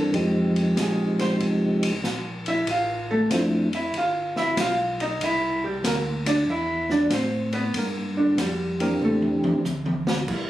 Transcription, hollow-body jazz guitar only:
0.80 1.20 G#4 medium
1.21 1.33 C5 medium
2.48 2.68 E4 medium
2.48 2.68 E5 medium
2.71 3.10 F4 medium
2.71 3.10 F5 medium
3.11 3.31 A3 medium
3.11 3.31 A4 medium
3.34 3.73 C4 medium
3.34 3.73 C5 medium
3.75 3.95 E4 medium
3.75 3.94 E5 loud
3.98 4.37 F4 medium
3.98 4.37 F5 loud
4.37 4.58 E4 medium
4.37 4.57 E5 loud
4.60 5.00 F4 medium
4.60 5.00 F5 medium
5.01 5.21 D#4 medium
5.01 5.21 D#5 medium
5.24 5.64 E4 medium
5.24 5.63 E5 medium
5.64 5.85 G3 soft
5.64 5.84 G4 medium
5.86 6.27 A#3 medium
5.86 6.26 A#4 medium
6.27 6.48 D4 medium
6.27 6.47 D5 medium
6.50 6.90 E4 medium
6.50 6.90 E5 loud
6.91 7.11 D4 medium
6.91 7.11 D5 medium
7.14 7.54 C4 medium
7.14 7.53 C5 medium
7.53 7.74 B3 medium
7.53 7.74 B4 medium
7.77 8.17 A#3 medium
7.77 8.17 A#4 medium
8.17 8.38 D3 medium
8.17 8.38 D4 medium
8.40 8.80 G3 medium
8.40 8.80 G4 medium
8.80 9.01 A#3 medium
8.80 9.01 A#4 medium
9.04 10.15 A3 medium
9.04 10.15 A4 medium
10.28 10.49 G3 soft
10.28 10.49 A#3 soft
10.28 10.49 E4 medium

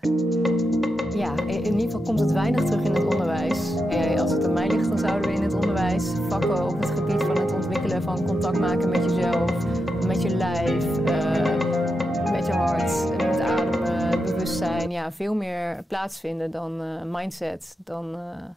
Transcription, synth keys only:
0.04 0.43 F3 medium
0.04 0.43 A#3 medium
0.04 0.44 D#4 medium
0.04 0.44 A#4 medium
0.45 0.70 F3 medium
0.45 0.71 A#3 medium
0.45 0.71 D#4 medium
0.45 0.72 A#4 medium
0.71 1.72 F3 medium
0.71 1.72 A#3 medium
0.71 1.72 D#4 medium
0.71 1.73 A#4 medium
2.16 2.55 D#3 medium
2.16 2.56 G#3 medium
2.16 2.56 C4 medium
2.16 2.57 G#4 medium
2.57 2.83 D#3 medium
2.57 2.83 G#3 medium
2.57 2.84 C4 medium
2.57 2.84 F4 medium
2.84 2.96 D#3 medium
2.84 2.95 G#3 medium
2.84 2.96 C4 medium
2.84 2.97 G#4 medium
2.96 3.97 F3 medium
2.96 3.98 G#3 medium
2.96 3.77 C4 medium
2.96 3.77 G#4 medium
3.50 3.75 G#5 medium
3.77 3.90 D#5 medium
3.77 4.01 F5 medium
3.91 4.03 D#4 medium
3.91 4.03 C5 medium
4.03 4.17 A#4 medium
4.03 4.28 D#5 medium
4.18 4.43 C4 medium
4.18 4.43 G#4 medium
4.29 4.68 F3 medium
4.29 4.68 A#3 medium
4.29 4.69 D#4 medium
4.29 4.69 A#4 medium
4.70 4.95 F3 medium
4.70 4.96 A#3 medium
4.70 4.96 D#4 medium
4.70 4.96 A#4 medium
4.96 5.96 F3 medium
4.96 5.97 A#3 medium
4.96 5.97 D#4 medium
4.96 5.98 A#4 medium
6.41 6.80 D#3 medium
6.41 6.81 G#3 medium
6.41 6.81 C4 medium
6.41 6.81 G#4 medium
6.82 7.07 D#3 medium
6.82 7.08 G#3 medium
6.82 7.08 C4 medium
6.82 7.09 G#4 medium
7.09 7.21 D#3 medium
7.09 7.20 G#3 medium
7.09 7.21 C4 medium
7.09 7.22 G#4 medium
7.21 8.22 F3 medium
7.21 8.22 G#3 medium
7.21 8.23 C4 medium
7.21 7.29 F#4 medium
7.29 8.26 G#4 medium
8.53 8.93 F3 medium
8.53 8.93 A#3 medium
8.53 8.93 D#4 medium
8.53 8.62 G#4 medium
8.62 8.96 A#4 medium
8.95 9.20 F3 medium
8.95 9.20 A#3 medium
8.95 9.21 D#4 medium
8.95 9.21 A#4 medium
9.21 10.21 F3 medium
9.21 10.22 A#3 medium
9.21 10.22 D#4 medium
9.21 10.22 A#4 medium
10.66 11.05 D#3 medium
10.66 11.05 G#3 medium
10.66 11.06 C4 medium
10.66 11.06 G#4 medium
11.07 11.32 D#3 medium
11.07 11.33 G#3 medium
11.07 11.33 C4 medium
11.07 11.34 G#4 medium
11.33 11.46 D#3 medium
11.33 11.45 G#3 medium
11.33 11.46 C4 medium
11.33 11.47 G#4 medium
11.45 12.47 F3 medium
11.45 12.47 G#3 medium
11.45 12.48 C4 medium
11.45 12.48 G#4 medium
11.45 11.71 C5 medium
11.73 12.22 F5 medium
12.26 12.51 G#5 medium
12.53 12.77 G#5 medium
12.78 13.17 F3 medium
12.78 13.18 A#3 medium
12.78 13.18 D#4 medium
12.78 13.19 A#4 medium
13.19 13.45 F3 medium
13.19 13.45 A#3 medium
13.19 13.46 D#4 medium
13.19 13.46 C#5 medium
13.46 14.46 F3 medium
13.46 14.46 A#3 medium
13.46 14.47 D#4 medium
13.46 14.47 A#4 medium

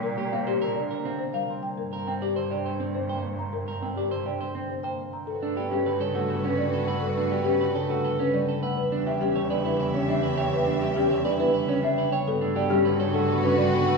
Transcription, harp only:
0.00 0.75 C3 medium
0.00 0.61 D3 medium
0.00 1.33 G3 medium
0.00 0.18 A#3 medium
0.00 1.49 C4 medium
0.19 0.89 A#3 medium
0.62 1.81 D3 medium
0.77 1.81 C3 medium
0.91 1.63 A#3 medium
1.34 5.24 G3 medium
1.50 1.81 C4 medium
1.64 3.09 A#3 medium
1.93 2.65 C4 medium
2.37 4.10 D3 medium
2.52 4.25 C3 medium
2.66 3.38 C4 medium
3.10 4.82 A#3 medium
3.40 3.67 C4 medium
3.68 4.39 C4 medium
4.11 5.30 D3 medium
4.26 5.30 C3 medium
4.41 5.12 C4 medium
4.83 5.30 A#3 medium
5.13 5.30 C4 medium
5.42 6.13 A3 medium
5.56 6.28 B3 medium
5.71 6.57 G3 medium
5.86 7.60 D3 medium
6.00 7.74 C#3 medium
6.14 6.86 A3 medium
6.29 6.72 B3 medium
6.58 7.45 G3 medium
6.73 7.30 B3 medium
6.87 7.15 A3 medium
7.16 7.88 A3 medium
7.31 8.02 B3 medium
7.47 8.32 G3 medium
7.61 8.80 D3 medium
7.75 8.80 C#3 medium
7.89 8.61 A3 medium
8.03 8.46 B3 medium
8.33 9.19 G3 medium
8.47 8.91 B3 medium
8.62 8.79 A3 medium
8.92 9.63 B3 medium
9.06 9.78 C#4 medium
9.20 10.07 G3 medium
9.35 11.09 D3 medium
9.50 11.23 C#3 medium
9.64 10.36 B3 medium
9.79 10.23 C#4 medium
10.08 10.95 G3 medium
10.24 10.79 C#4 medium
10.37 10.65 B3 medium
10.66 11.38 B3 medium
10.81 11.53 C#4 medium
10.96 11.82 G3 medium
11.10 12.29 D3 medium
11.25 12.29 C#3 medium
11.39 12.12 B3 medium
11.54 11.97 C#4 medium
11.83 12.70 G3 medium
11.98 12.29 C#4 medium
12.13 12.26 B3 medium
12.27 12.55 B3 loud
12.42 13.13 A3 medium
12.57 13.28 B3 medium
12.71 13.57 G3 loud
12.86 13.97 D3 medium
13.00 13.97 C#3 medium
13.15 13.86 A3 medium
13.30 13.71 B3 medium
13.58 13.97 G3 medium
13.73 13.97 B3 medium
13.87 13.97 A3 medium

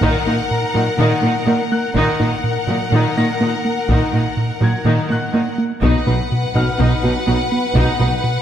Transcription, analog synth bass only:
0.03 0.17 A#2 medium
0.27 0.42 A#2 medium
0.51 0.65 A#2 medium
0.75 0.89 A#2 medium
0.99 1.14 A#2 medium
1.23 1.37 A#3 medium
1.47 1.62 A#3 medium
1.72 1.86 A#3 medium
1.95 2.10 A#2 medium
2.20 2.34 A#2 medium
2.44 2.58 A#2 medium
2.67 2.82 A#2 medium
2.92 3.07 A#2 medium
3.17 3.31 A#3 soft
3.41 3.55 A#3 medium
3.65 3.79 A#3 medium
3.89 4.03 A#2 medium
4.13 4.28 A#2 medium
4.37 4.52 A#2 medium
4.61 4.76 A#2 medium
4.85 5.00 A#2 medium
5.10 5.25 A#3 soft
5.34 5.48 A#3 medium
5.58 5.73 A#3 medium
5.82 5.97 B2 medium
6.07 6.21 B2 medium
6.32 6.46 B2 medium
6.55 6.70 B2 medium
6.81 6.95 B2 medium
7.05 7.19 B3 medium
7.27 7.42 B3 medium
7.52 7.66 B3 medium
7.75 7.90 B2 medium
8.00 8.14 B2 medium
8.24 8.38 B2 medium

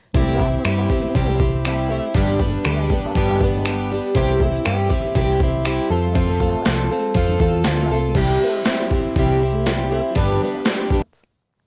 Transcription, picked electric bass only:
0.14 0.56 C2 medium
0.65 0.86 G2 medium
1.15 1.99 C2 medium
2.14 2.56 G1 medium
2.65 2.86 D2 medium
3.16 3.99 G1 medium
4.15 4.57 C2 medium
4.67 4.87 G2 medium
5.16 5.78 C2 medium
5.90 6.53 F2 medium
6.67 6.87 C2 medium
7.15 7.37 F2 medium
7.40 7.63 E2 medium
7.66 7.88 D2 medium
7.90 8.13 C2 medium
8.15 8.36 C2 medium
9.16 9.99 C2 medium
10.16 10.37 G1 medium

